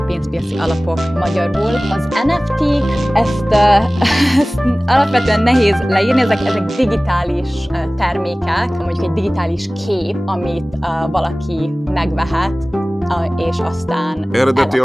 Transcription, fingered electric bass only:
0.10 0.36 D2 medium
0.38 0.65 G2 medium
0.67 1.21 E2 medium
1.25 1.51 G2 medium
1.54 1.80 D2 loud
1.83 2.09 D2 medium
2.25 2.38 A1 medium
2.40 2.66 A1 medium
2.69 2.94 C2 medium
2.96 3.50 A1 medium
3.53 3.80 C2 medium
3.82 4.08 F2 medium
4.11 4.37 F2 medium
4.54 4.67 C2 medium
4.68 4.94 F2 medium
4.97 5.23 G2 medium
5.25 5.79 E2 medium
5.83 6.36 G2 medium
6.40 6.66 G2 medium
6.83 6.96 D2 medium
6.97 7.23 C#2 medium
7.27 7.66 C2 medium
7.70 8.09 C2 medium
8.13 8.39 G2 medium
8.42 8.55 F2 medium
8.56 8.82 F2 medium
8.85 9.24 F2 medium
9.29 9.54 F2 medium
9.57 9.96 G2 medium
10.01 10.39 G2 medium
10.44 10.70 D2 medium
10.73 10.85 D2 medium
10.87 11.13 D2 medium
11.16 11.55 D2 medium
11.59 11.84 D3 medium
11.87 12.26 C2 medium
12.30 12.69 C2 medium
12.73 12.99 G2 medium
13.02 13.15 F2 medium
13.16 13.42 F2 medium
13.45 13.84 F2 medium
13.88 14.14 F3 medium
14.17 14.56 G2 medium
14.61 14.73 G2 medium

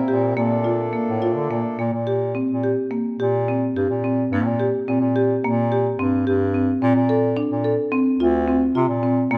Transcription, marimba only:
0.08 0.28 G4 medium
0.37 0.56 A#3 medium
0.64 0.84 F4 medium
0.93 1.13 A#3 medium
1.22 1.42 F4 medium
1.51 1.70 A#3 medium
1.79 1.99 A#3 medium
2.07 2.27 G4 medium
2.35 2.55 C4 medium
2.64 2.83 G4 medium
2.91 3.11 A#3 medium
3.20 3.39 G4 medium
3.48 3.68 C4 medium
3.77 3.96 G4 medium
4.04 4.24 C4 medium
4.33 4.52 A#3 medium
4.60 4.79 G4 medium
4.88 5.08 C4 medium
5.16 5.35 G4 medium
5.44 5.64 A#3 medium
5.72 5.91 G4 medium
5.99 6.19 C4 medium
6.27 6.46 G4 medium
6.54 6.74 C4 medium
6.82 7.02 C4 medium
7.09 7.29 A4 medium
7.37 7.56 D4 medium
7.64 7.84 A4 medium
7.92 8.12 C4 medium
8.20 8.40 F4 medium
8.48 8.67 C4 medium
8.75 8.95 F4 medium
9.03 9.23 C4 medium
9.31 9.38 A#3 medium

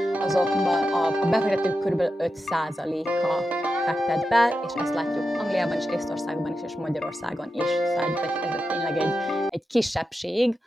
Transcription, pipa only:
0.00 0.13 F4 medium
0.15 0.20 G4 medium
0.21 0.29 G4 medium
0.30 0.36 G4 medium
0.37 0.44 G4 soft
0.47 0.51 G4 medium
0.52 0.58 G4 soft
0.59 0.64 G4 soft
0.65 0.72 G4 soft
0.73 0.81 G4 medium
0.83 0.87 G4 soft
0.88 0.94 G4 medium
0.95 1.03 G4 soft
1.04 1.11 G4 medium
1.14 1.20 G4 soft
1.22 1.27 G4 soft
1.28 1.32 G4 soft
1.34 1.40 G4 soft
1.41 1.48 G4 soft
1.50 1.57 G4 medium
1.58 1.63 G4 soft
1.64 1.72 G4 medium
3.07 3.47 F4 medium
3.51 3.64 F4 medium
3.64 4.17 G4 medium
4.51 4.75 C4 medium
4.79 6.44 D4 medium
7.61 7.99 F4 medium
8.02 8.15 F4 medium
8.17 8.22 G4 medium
8.23 8.27 G4 medium
8.29 8.34 G4 medium
8.36 8.41 G4 medium
8.42 8.50 G4 medium
8.52 8.57 G4 medium
8.59 8.66 G4 medium
8.70 8.97 G4 medium
9.01 9.49 G4 medium

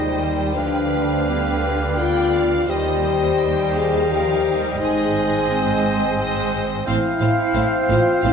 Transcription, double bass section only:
0.00 0.55 D#2 soft
0.56 2.68 D2 medium
2.69 4.77 D#2 medium
4.81 6.82 G#1 medium
6.86 6.94 A1 medium
7.20 7.28 A1 medium
7.54 7.62 A1 medium
7.89 7.97 A1 medium
8.23 8.31 A1 medium

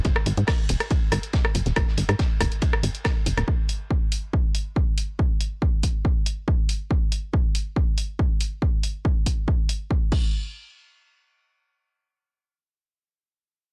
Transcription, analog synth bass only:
0.05 0.12 G#1 loud
0.26 0.33 G#1 medium
0.38 0.44 G#2 medium
0.69 0.76 D#1 loud
1.12 1.19 G#1 medium
1.55 1.62 F#1 medium
1.66 1.73 D#1 medium
1.76 1.83 G#1 loud
1.98 2.05 G#1 medium
2.09 2.15 G#2 medium
2.41 2.48 D#1 loud
2.83 2.90 G#1 medium
3.26 3.33 F#1 medium
3.37 3.44 D#1 medium

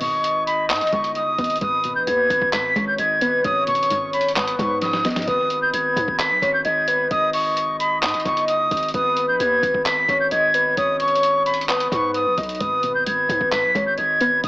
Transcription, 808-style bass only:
0.00 0.71 G#1 loud
0.70 0.83 G#2 loud
0.81 0.92 G#1 loud
0.93 1.37 G1 loud
1.38 1.60 G#1 loud
1.61 1.97 G#1 loud
1.96 2.07 A#1 loud
2.07 2.29 D#2 loud
2.30 2.41 G#1 loud
2.42 2.75 G#1 loud
2.76 2.98 G#1 loud
2.99 3.43 G#1 loud
3.45 4.55 G#1 loud
4.59 5.06 G#2 loud
5.05 5.18 A#1 loud
5.16 5.27 G#2 loud
5.28 5.72 G#1 loud
5.74 5.96 G#1 loud
5.96 6.07 G#2 loud
6.08 6.32 G#1 loud
6.31 6.42 B1 loud
6.42 6.64 G#1 loud
6.65 7.09 G#1 loud
7.11 8.04 G#1 loud
8.03 8.15 G#2 loud
8.14 8.25 G#1 loud
8.25 8.69 G1 loud
8.71 8.93 G#1 loud
8.94 9.30 G#1 loud
9.28 9.39 A#1 loud
9.40 9.62 D#2 loud
9.63 9.74 G#1 loud
9.74 10.07 G#1 loud
10.09 10.31 G#1 loud
10.32 10.76 G#1 loud
10.77 11.88 G#1 loud
11.92 12.28 G#2 loud
12.26 12.37 A#1 loud
12.38 12.60 B1 loud
12.61 13.05 G#1 loud
13.06 13.28 G#1 loud
13.29 13.40 G#2 loud
13.41 13.65 G#1 loud
13.64 13.74 B1 loud
13.75 13.97 G#1 loud
13.98 14.42 G#1 loud
14.44 14.47 G#1 loud

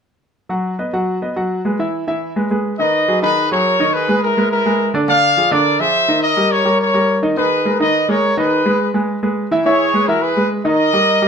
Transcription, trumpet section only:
2.79 3.20 B4 medium
2.79 3.19 D#5 medium
3.22 3.49 G#4 medium
3.22 3.49 B4 medium
3.51 3.91 A#4 medium
3.51 3.91 C#5 medium
3.94 4.23 G#4 medium
3.94 4.23 B4 medium
4.23 4.50 E4 medium
4.23 4.49 A#4 medium
4.51 4.91 E4 medium
4.51 4.91 A#4 medium
5.08 5.49 D5 medium
5.08 5.48 F5 loud
5.52 5.80 A#4 medium
5.52 5.80 D5 medium
5.80 6.23 C5 medium
5.80 6.23 E5 medium
6.23 6.50 A#4 medium
6.23 6.49 D#5 medium
6.51 6.80 A#4 medium
6.51 6.79 C#5 medium
6.80 7.20 A#4 medium
6.80 7.20 C#5 medium
7.38 7.77 G#4 medium
7.38 7.77 B4 medium
7.81 8.07 B4 medium
7.81 8.07 D#5 medium
8.09 8.37 A#4 medium
8.09 8.37 C#5 medium
8.38 8.90 G#4 medium
8.38 8.91 B4 medium
9.66 10.06 G#4 medium
9.66 10.05 C#5 medium
10.08 10.23 F#4 medium
10.08 10.22 A#4 medium
10.22 10.51 G#4 medium
10.22 10.51 B4 medium
10.66 11.28 A#4 medium
10.66 11.28 D#5 medium

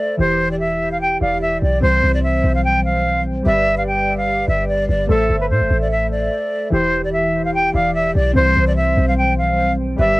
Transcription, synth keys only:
0.00 0.15 A3 medium
0.00 0.16 A4 medium
0.00 0.16 C5 medium
0.00 0.17 E5 medium
0.17 1.18 E3 medium
0.17 1.19 E4 medium
0.17 1.20 G4 medium
1.20 1.82 E3 medium
1.20 1.82 E4 medium
1.20 1.83 G4 soft
1.20 1.83 D5 medium
1.80 3.43 E3 medium
1.80 3.42 G3 medium
1.80 3.41 C4 medium
1.85 3.44 C5 medium
3.43 5.04 G3 medium
3.43 5.05 G4 medium
3.43 5.06 B4 medium
3.47 5.07 D5 medium
5.07 6.68 A3 medium
5.07 6.69 A4 medium
5.07 6.70 C5 medium
5.11 6.70 E5 medium
6.70 7.71 E3 medium
6.70 7.72 E4 medium
6.70 7.73 G4 medium
7.73 8.35 E3 medium
7.73 8.35 E4 medium
7.73 8.36 G4 soft
7.73 8.36 D5 medium
8.33 9.96 E3 medium
8.33 9.95 G3 medium
8.33 9.94 C4 medium
8.38 9.97 C5 medium
9.96 10.19 G3 medium
9.96 10.19 G4 medium
9.96 10.19 B4 medium
10.01 10.19 D5 medium

